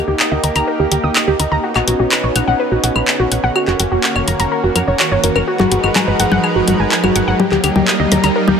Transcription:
Already playing: analog synth pad A#3 D#4 G4, riser
0.08 analog synth bass D#2, synth arpeggio sound G4
0.20 synth arpeggio sound D#6, clap
0.32 analog synth bass D#2, synth arpeggio sound D#5
0.44 analog synth bass D#2, synth arpeggio sound A#5, open hi-hat
0.56 analog synth bass D#2, synth arpeggio sound A#5, open hi-hat, claves
0.68 synth arpeggio sound A#4
0.80 analog synth bass D#2, synth arpeggio sound G4
0.92 analog synth bass D#2, synth arpeggio sound G4, open hi-hat
1.04 analog synth bass D#2, synth arpeggio sound D#6
1.16 synth arpeggio sound D#6, clap, claves
1.28 analog synth bass D#2, synth arpeggio sound G4
1.40 analog synth bass D#2, synth arpeggio sound A#5, open hi-hat
1.52 analog synth bass D#2, synth arpeggio sound A#5
1.64 analog synth pad B3 C#4, synth arpeggio sound F#4
1.76 analog synth bass B1, synth arpeggio sound F#4, clap, claves
1.88 analog synth bass B1, synth arpeggio sound F#4, open hi-hat
2.00 analog synth bass B1, synth arpeggio sound F#4
2.12 synth arpeggio sound B5, clap
2.24 analog synth bass B1, synth arpeggio sound C#5
2.36 analog synth bass B1, synth arpeggio sound F#5, open hi-hat, claves
2.48 analog synth bass B1, synth arpeggio sound F#5
2.60 synth arpeggio sound B4
2.72 analog synth bass B1, synth arpeggio sound F#4
2.84 analog synth bass B1, synth arpeggio sound F#4, open hi-hat
2.96 analog synth bass B1, synth arpeggio sound B5, claves
3.08 synth arpeggio sound B5, clap
3.20 analog synth bass B1, synth arpeggio sound F#4
3.32 analog synth bass B1, synth arpeggio sound F#5, open hi-hat
3.44 analog synth bass B1, synth arpeggio sound F#5
3.56 analog synth pad A#3 F#4, synth arpeggio sound F#4, claves
3.68 analog synth bass F#1, synth arpeggio sound F#4, clap
3.80 analog synth bass F#1, synth arpeggio sound F#4, open hi-hat
3.92 analog synth bass F#1, synth arpeggio sound F#4
4.04 synth arpeggio sound C#6, clap
4.16 analog synth bass F#1, synth arpeggio sound C#5, claves
4.28 analog synth bass F#1, synth arpeggio sound A#5, open hi-hat
4.40 analog synth bass F#1, synth arpeggio sound A#5, open hi-hat
4.52 synth arpeggio sound A#4
4.64 analog synth bass F#1, synth arpeggio sound F#4
4.76 analog synth bass F#2, synth arpeggio sound A#4, open hi-hat, claves
4.88 analog synth bass F#1, synth arpeggio sound C#5
5.00 synth arpeggio sound C#5, clap
5.12 analog synth bass G#1, synth arpeggio sound C#5
5.24 analog synth bass F#1, synth arpeggio sound A#4, open hi-hat
5.36 analog synth bass F#1, synth arpeggio sound A#4, claves
5.48 analog synth pad G#3 D#4 A#4 B4, synth arpeggio sound F#4
5.60 analog synth bass G#1, synth arpeggio sound F#4, clap, low conga
5.72 analog synth bass G#1, synth arpeggio sound F#4, open hi-hat
5.84 analog synth bass G#1, synth arpeggio sound F#4, claves
5.96 synth arpeggio sound G#5, clap, low conga
6.08 analog synth bass G#1, synth arpeggio sound B4
6.20 analog synth bass G#1, synth arpeggio sound F#5, open hi-hat
6.32 analog synth bass G#1, synth arpeggio sound F#5, low conga
6.44 synth arpeggio sound G#4, claves
6.56 analog synth bass G#1, synth arpeggio sound F#4
6.68 analog synth bass G#1, synth arpeggio sound F#4, open hi-hat, low conga
6.80 analog synth bass G#1, synth arpeggio sound G#5
6.92 synth arpeggio sound G#5, clap
7.04 analog synth bass G#1, synth arpeggio sound F#4, low conga, claves
7.16 analog synth bass G#1, synth arpeggio sound F#5, open hi-hat
7.28 analog synth bass G#1, synth arpeggio sound F#5
7.40 analog synth pad G3 A#3 D#4, synth arpeggio sound G4, low conga
7.52 analog synth bass D#2, synth arpeggio sound G4, clap
7.64 analog synth bass D#2, synth arpeggio sound G4, open hi-hat, claves
7.76 analog synth bass D#2, synth arpeggio sound G4, low conga
7.88 synth arpeggio sound D#6, clap
8.00 analog synth bass D#2, synth arpeggio sound D#5
8.12 analog synth bass D#2, synth arpeggio sound A#5, open hi-hat, low conga
8.24 analog synth bass D#2, synth arpeggio sound A#5, open hi-hat, claves
8.36 synth arpeggio sound A#4
8.48 analog synth bass D#2, synth arpeggio sound G4, low conga

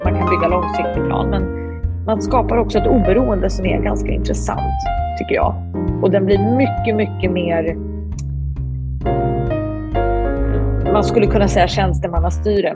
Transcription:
0.04 upright bass F2, grand piano G3 G#3 D#4 D#5
0.14 grand piano G5
0.21 grand piano C6
0.27 grand piano D#6
0.40 grand piano C#6
0.49 upright bass D#2, grand piano C6
0.62 grand piano G#5
0.74 grand piano F5
0.84 grand piano C5
0.94 upright bass C2, grand piano E3 A#3 C#4 A#4
1.39 upright bass E2
1.83 upright bass F2
2.15 grand piano G3 G#3 D#4
2.28 upright bass G#1
2.74 upright bass F1, grand piano F5
3.04 grand piano D#5
3.18 upright bass G1
3.63 upright bass G#1, grand piano G3 G#3 D#4
4.08 upright bass A#1
4.53 upright bass C2
4.58 grand piano G5
4.68 upright bass G#1
4.83 upright bass F1, grand piano F5
4.97 upright bass D#2
5.42 upright bass F2
5.74 grand piano F3 G3 D#4
5.88 upright bass A#2
6.32 upright bass G#2, grand piano G5
6.64 grand piano F5
6.77 upright bass G2
7.23 upright bass F2, grand piano G3 G#3 D#4
7.68 upright bass D#2
8.12 upright bass C#2
8.56 upright bass C2
9.01 upright bass A#1, grand piano C3 C#3 G#3
9.06 grand piano F4 A#4 C#5 F5
9.47 upright bass G#1, grand piano D#4 D#5
9.92 upright bass G1, grand piano C#5 F5
9.96 grand piano F4 A#4
10.25 grand piano C#4 G#4 A#4 C#5
10.36 upright bass G#1
10.81 upright bass C#2, grand piano C#3 G#3
10.85 grand piano C3 F4 A#4 C#5 F5
11.12 muted upright bass stroke
11.26 upright bass A#1
11.71 upright bass C#2
12.02 muted upright bass stroke
12.16 upright bass D#2

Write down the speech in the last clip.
man kan bygga långsiktig plan. Men man skapar också ett oberoende som är ganska intressant, tycker jag. Och den blir mycket, mycket mer man skulle kunna säga tjänstemannastyre,